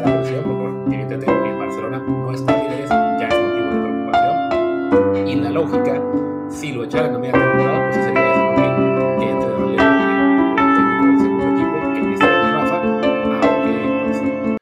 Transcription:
<<
  \new Staff \with { instrumentName = "Pedal steel guitar" } { \time 6/8 \key c \major \tempo 4. = 49 r2. | r2. | r2. | g'4 e'2 |
g'4 a'2 | a'2. | }
  \new Staff \with { instrumentName = "Felt piano" } { \time 6/8 \key c \major << { e''4. c''4. | e''8 f''8 d''4 f''8 e''8 | b'2 r4 | c''4. d''4. |
e''2 r4 | c''4 d''8 e''4. | } \\ { g'4. e'4. | a'4. r4. | d'2 r4 | <e' g'>4. g'4. |
<g' a'>2 r4 | <f' a'>4. <a' c''>4. | } >> }
  \new Staff \with { instrumentName = "Felt piano" } { \time 6/8 \key c \major c8 g8 c8 g4 c8 | d8 a8 f'8 a4 f'8 | g,8 d8 b8 d4 b8 | c16 g16 c'16 g16 c'16 g16 c16 g16 c'16 g16 c'16 g16 |
cis16 g16 cis'16 e'16 cis'16 g16 cis16 g16 cis'16 e'16 cis'16 g16 | d16 a16 c'16 a16 c'16 a16 d16 a16 c'16 a16 c'16 a16 | }
>>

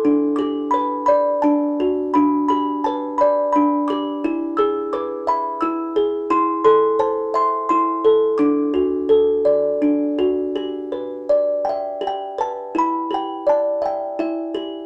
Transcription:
\new Staff \with { instrumentName = "Music box" } { \time 3/4 \key g \major \tempo 4 = 85 << { d'''8 d'''8 b''8 b''8 a''8. r16 | b''8 b''8 a''8 b''8 b''8 d'''8~ | d'''8 e'''8 d'''8 b''8 e'''8. r16 | c'''8 c'''8 a''8 c'''8 c'''4 |
d'''2 r4 | r4. e''8 g''8 a''8 | b''8 g''8 a''8 g''8 e''8. r16 | } \\ { d'8 g'8 b'8 d''8 d'8 fis'8 | d'8 g'8 b'8 d''8 d'8 g'8 | e'8 gis'8 b'8 e''8 e'8 gis'8 | e'8 a'8 c''8 e''8 e'8 a'8 |
d'8 fis'8 a'8 d''8 d'8 fis'8 | g'8 b'8 d''8 g''8 g'8 b'8 | e'8 g'8 d''8 e''8 e'8 g'8 | } >> }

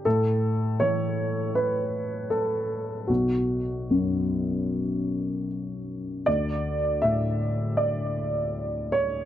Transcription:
<<
  \new Staff \with { instrumentName = "Upright piano" } { \time 4/4 \key d \major \tempo 4 = 78 a'4 cis''4 b'4 a'4 | fis'2. r4 | d''4 e''4 d''4. cis''8 | }
  \new Staff \with { instrumentName = "Upright piano" } { \clef bass \time 4/4 \key d \major a,4 e2. | b,,4 fis,2. | d,4 a,2. | }
>>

